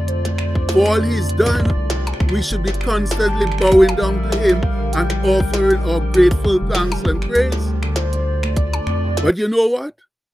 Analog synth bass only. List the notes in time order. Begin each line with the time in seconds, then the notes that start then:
Already playing: F2
1.77 C2
2.20 D2
2.51 G1
4.02 A#1
6.61 F1
7.05 G1
7.35 D2
8.87 F2